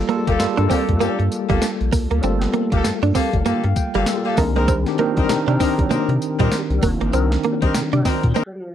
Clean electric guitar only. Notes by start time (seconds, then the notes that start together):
0.09 A#3
0.27 muted clean electric guitar stroke
0.39 muted clean electric guitar stroke
0.57 D4
0.70 C4
1.00 A#3
1.19 muted clean electric guitar stroke
1.50 G3
1.62 muted clean electric guitar stroke
1.92 A#3
2.11 A#3
2.24 C4
2.54 A#3
2.72 muted clean electric guitar stroke
2.84 muted clean electric guitar stroke
3.03 D4
3.15 C4
3.46 A#3
3.64 muted clean electric guitar stroke
3.95 G3
4.07 muted clean electric guitar stroke
4.38 A#3
4.56 A#3
4.68 C4
4.99 A#3
5.18 muted clean electric guitar stroke
5.29 muted clean electric guitar stroke
5.48 D4
5.60 C4
5.91 A#3
6.10 muted clean electric guitar stroke
6.40 G3
6.52 muted clean electric guitar stroke
6.83 A#3
7.01 A#3
7.14 C4
7.45 A#3
7.62 muted clean electric guitar stroke
7.75 muted clean electric guitar stroke
7.93 D4
8.05 C4
8.36 A#3